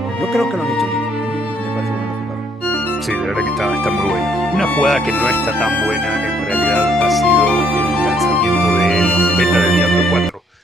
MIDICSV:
0, 0, Header, 1, 5, 480
1, 0, Start_track
1, 0, Key_signature, -1, "minor"
1, 0, Tempo, 504202
1, 559, Time_signature, 4, 2, 24, 8
1, 2956, Tempo, 484262
1, 10079, End_track
2, 0, Start_track
2, 0, Title_t, "Violin"
2, 0, Program_c, 0, 40
2, 87, Note_on_c, 0, 82, 65
2, 555, Note_off_c, 0, 82, 0
2, 560, Note_on_c, 0, 82, 68
2, 966, Note_off_c, 0, 82, 0
2, 973, Note_on_c, 0, 82, 37
2, 1049, Note_off_c, 0, 82, 0
2, 1055, Note_on_c, 0, 81, 57
2, 2014, Note_off_c, 0, 81, 0
2, 2495, Note_on_c, 0, 89, 80
2, 2711, Note_off_c, 0, 89, 0
2, 2728, Note_on_c, 0, 88, 79
2, 2804, Note_off_c, 0, 88, 0
2, 2955, Note_on_c, 0, 86, 78
2, 3034, Note_off_c, 0, 86, 0
2, 3202, Note_on_c, 0, 84, 78
2, 3434, Note_off_c, 0, 84, 0
2, 3440, Note_on_c, 0, 86, 85
2, 3935, Note_on_c, 0, 81, 81
2, 3950, Note_off_c, 0, 86, 0
2, 4400, Note_off_c, 0, 81, 0
2, 4405, Note_on_c, 0, 85, 85
2, 4882, Note_off_c, 0, 85, 0
2, 4903, Note_on_c, 0, 88, 93
2, 5370, Note_off_c, 0, 88, 0
2, 5376, Note_on_c, 0, 91, 93
2, 6083, Note_off_c, 0, 91, 0
2, 6327, Note_on_c, 0, 89, 94
2, 6554, Note_off_c, 0, 89, 0
2, 6572, Note_on_c, 0, 88, 96
2, 6652, Note_off_c, 0, 88, 0
2, 6826, Note_on_c, 0, 86, 97
2, 6905, Note_off_c, 0, 86, 0
2, 7051, Note_on_c, 0, 84, 100
2, 7287, Note_on_c, 0, 86, 99
2, 7302, Note_off_c, 0, 84, 0
2, 7768, Note_off_c, 0, 86, 0
2, 7777, Note_on_c, 0, 81, 90
2, 8000, Note_off_c, 0, 81, 0
2, 8006, Note_on_c, 0, 84, 91
2, 8237, Note_on_c, 0, 86, 103
2, 8252, Note_off_c, 0, 84, 0
2, 8714, Note_off_c, 0, 86, 0
2, 8720, Note_on_c, 0, 89, 121
2, 9192, Note_on_c, 0, 93, 108
2, 9207, Note_off_c, 0, 89, 0
2, 9914, Note_off_c, 0, 93, 0
2, 10079, End_track
3, 0, Start_track
3, 0, Title_t, "Violin"
3, 0, Program_c, 1, 40
3, 53, Note_on_c, 1, 70, 61
3, 537, Note_off_c, 1, 70, 0
3, 554, Note_on_c, 1, 70, 57
3, 1037, Note_on_c, 1, 69, 47
3, 1051, Note_off_c, 1, 70, 0
3, 2005, Note_off_c, 1, 69, 0
3, 3430, Note_on_c, 1, 79, 67
3, 3936, Note_on_c, 1, 77, 60
3, 3951, Note_off_c, 1, 79, 0
3, 4410, Note_off_c, 1, 77, 0
3, 4416, Note_on_c, 1, 81, 71
3, 4884, Note_off_c, 1, 81, 0
3, 4890, Note_on_c, 1, 81, 75
3, 5367, Note_off_c, 1, 81, 0
3, 5385, Note_on_c, 1, 79, 73
3, 5853, Note_on_c, 1, 76, 76
3, 5868, Note_off_c, 1, 79, 0
3, 6335, Note_off_c, 1, 76, 0
3, 6346, Note_on_c, 1, 77, 80
3, 7290, Note_on_c, 1, 79, 84
3, 7305, Note_off_c, 1, 77, 0
3, 8224, Note_off_c, 1, 79, 0
3, 8230, Note_on_c, 1, 77, 86
3, 8709, Note_off_c, 1, 77, 0
3, 8723, Note_on_c, 1, 74, 89
3, 10079, Note_off_c, 1, 74, 0
3, 10079, End_track
4, 0, Start_track
4, 0, Title_t, "Viola"
4, 0, Program_c, 2, 41
4, 0, Note_on_c, 2, 60, 46
4, 82, Note_on_c, 2, 58, 47
4, 96, Note_off_c, 2, 60, 0
4, 316, Note_on_c, 2, 60, 47
4, 331, Note_off_c, 2, 58, 0
4, 549, Note_off_c, 2, 60, 0
4, 554, Note_on_c, 2, 62, 41
4, 1503, Note_off_c, 2, 62, 0
4, 1516, Note_on_c, 2, 61, 46
4, 2274, Note_off_c, 2, 61, 0
4, 2486, Note_on_c, 2, 65, 52
4, 2602, Note_on_c, 2, 62, 50
4, 2616, Note_off_c, 2, 65, 0
4, 2721, Note_on_c, 2, 65, 50
4, 2735, Note_off_c, 2, 62, 0
4, 2837, Note_on_c, 2, 62, 45
4, 2851, Note_off_c, 2, 65, 0
4, 2950, Note_off_c, 2, 62, 0
4, 2956, Note_on_c, 2, 65, 54
4, 3085, Note_on_c, 2, 62, 47
4, 3100, Note_off_c, 2, 65, 0
4, 3195, Note_on_c, 2, 65, 49
4, 3210, Note_off_c, 2, 62, 0
4, 3322, Note_on_c, 2, 62, 48
4, 3337, Note_off_c, 2, 65, 0
4, 3426, Note_off_c, 2, 62, 0
4, 3432, Note_on_c, 2, 65, 55
4, 3571, Note_on_c, 2, 62, 51
4, 3586, Note_off_c, 2, 65, 0
4, 3682, Note_on_c, 2, 65, 54
4, 3697, Note_off_c, 2, 62, 0
4, 3811, Note_on_c, 2, 62, 53
4, 3826, Note_off_c, 2, 65, 0
4, 3929, Note_off_c, 2, 62, 0
4, 3934, Note_on_c, 2, 65, 52
4, 4049, Note_on_c, 2, 62, 51
4, 4064, Note_off_c, 2, 65, 0
4, 4169, Note_on_c, 2, 65, 50
4, 4184, Note_off_c, 2, 62, 0
4, 4290, Note_on_c, 2, 62, 47
4, 4305, Note_off_c, 2, 65, 0
4, 4403, Note_off_c, 2, 62, 0
4, 4409, Note_on_c, 2, 64, 54
4, 4529, Note_on_c, 2, 61, 55
4, 4544, Note_off_c, 2, 64, 0
4, 4662, Note_on_c, 2, 64, 54
4, 4677, Note_off_c, 2, 61, 0
4, 4778, Note_on_c, 2, 61, 47
4, 4793, Note_off_c, 2, 64, 0
4, 4891, Note_off_c, 2, 61, 0
4, 4897, Note_on_c, 2, 64, 59
4, 5007, Note_on_c, 2, 61, 49
4, 5022, Note_off_c, 2, 64, 0
4, 5121, Note_on_c, 2, 64, 60
4, 5136, Note_off_c, 2, 61, 0
4, 5252, Note_on_c, 2, 61, 53
4, 5267, Note_off_c, 2, 64, 0
4, 5376, Note_off_c, 2, 61, 0
4, 5385, Note_on_c, 2, 64, 58
4, 5495, Note_on_c, 2, 61, 56
4, 5509, Note_off_c, 2, 64, 0
4, 5634, Note_on_c, 2, 64, 59
4, 5649, Note_off_c, 2, 61, 0
4, 5747, Note_on_c, 2, 61, 56
4, 5762, Note_off_c, 2, 64, 0
4, 5857, Note_off_c, 2, 61, 0
4, 5863, Note_on_c, 2, 64, 59
4, 5979, Note_on_c, 2, 61, 54
4, 5994, Note_off_c, 2, 64, 0
4, 6091, Note_on_c, 2, 64, 57
4, 6106, Note_off_c, 2, 61, 0
4, 6213, Note_on_c, 2, 61, 53
4, 6228, Note_off_c, 2, 64, 0
4, 6323, Note_off_c, 2, 61, 0
4, 6329, Note_on_c, 2, 65, 61
4, 6450, Note_on_c, 2, 62, 58
4, 6465, Note_off_c, 2, 65, 0
4, 6565, Note_on_c, 2, 65, 59
4, 6580, Note_off_c, 2, 62, 0
4, 6694, Note_on_c, 2, 62, 55
4, 6709, Note_off_c, 2, 65, 0
4, 6807, Note_off_c, 2, 62, 0
4, 6813, Note_on_c, 2, 65, 63
4, 6931, Note_on_c, 2, 62, 57
4, 6946, Note_off_c, 2, 65, 0
4, 7050, Note_on_c, 2, 65, 62
4, 7065, Note_off_c, 2, 62, 0
4, 7174, Note_on_c, 2, 62, 58
4, 7189, Note_off_c, 2, 65, 0
4, 7277, Note_off_c, 2, 62, 0
4, 7283, Note_on_c, 2, 65, 67
4, 7417, Note_on_c, 2, 62, 61
4, 7432, Note_off_c, 2, 65, 0
4, 7533, Note_on_c, 2, 65, 67
4, 7547, Note_off_c, 2, 62, 0
4, 7651, Note_on_c, 2, 62, 60
4, 7666, Note_off_c, 2, 65, 0
4, 7762, Note_off_c, 2, 62, 0
4, 7768, Note_on_c, 2, 65, 62
4, 7886, Note_on_c, 2, 62, 63
4, 7901, Note_off_c, 2, 65, 0
4, 8011, Note_on_c, 2, 65, 63
4, 8026, Note_off_c, 2, 62, 0
4, 8122, Note_on_c, 2, 62, 59
4, 8137, Note_off_c, 2, 65, 0
4, 8228, Note_off_c, 2, 62, 0
4, 8234, Note_on_c, 2, 65, 72
4, 8360, Note_on_c, 2, 62, 65
4, 8375, Note_off_c, 2, 65, 0
4, 8481, Note_on_c, 2, 65, 65
4, 8496, Note_off_c, 2, 62, 0
4, 8597, Note_on_c, 2, 62, 63
4, 8612, Note_off_c, 2, 65, 0
4, 8712, Note_off_c, 2, 62, 0
4, 8718, Note_on_c, 2, 65, 70
4, 8840, Note_on_c, 2, 62, 62
4, 8855, Note_off_c, 2, 65, 0
4, 8961, Note_on_c, 2, 65, 74
4, 8976, Note_off_c, 2, 62, 0
4, 9079, Note_on_c, 2, 62, 63
4, 9094, Note_off_c, 2, 65, 0
4, 9185, Note_off_c, 2, 62, 0
4, 9191, Note_on_c, 2, 65, 74
4, 9315, Note_on_c, 2, 62, 69
4, 9330, Note_off_c, 2, 65, 0
4, 9446, Note_on_c, 2, 65, 69
4, 9461, Note_off_c, 2, 62, 0
4, 9551, Note_on_c, 2, 62, 74
4, 9566, Note_off_c, 2, 65, 0
4, 9673, Note_off_c, 2, 62, 0
4, 9679, Note_on_c, 2, 65, 71
4, 9789, Note_on_c, 2, 62, 67
4, 9804, Note_off_c, 2, 65, 0
4, 9914, Note_on_c, 2, 65, 72
4, 9928, Note_off_c, 2, 62, 0
4, 10026, Note_on_c, 2, 62, 63
4, 10041, Note_off_c, 2, 65, 0
4, 10079, Note_off_c, 2, 62, 0
4, 10079, End_track
5, 0, Start_track
5, 0, Title_t, "Cello"
5, 0, Program_c, 3, 42
5, 78, Note_on_c, 3, 46, 44
5, 560, Note_off_c, 3, 46, 0
5, 564, Note_on_c, 3, 45, 45
5, 1508, Note_off_c, 3, 45, 0
5, 1517, Note_on_c, 3, 45, 48
5, 2275, Note_off_c, 3, 45, 0
5, 2488, Note_on_c, 3, 38, 60
5, 6298, Note_off_c, 3, 38, 0
5, 6339, Note_on_c, 3, 38, 75
5, 8210, Note_off_c, 3, 38, 0
5, 8242, Note_on_c, 3, 41, 80
5, 10079, Note_off_c, 3, 41, 0
5, 10079, End_track
0, 0, End_of_file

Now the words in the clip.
Yo creo que lo han hecho bien. A mí me parece buena la jugada. Sí, de verdad que está, está muy buena. Una jugada que no está tan buena en realidad ha sido el lanzamiento del beta de Diablo 4.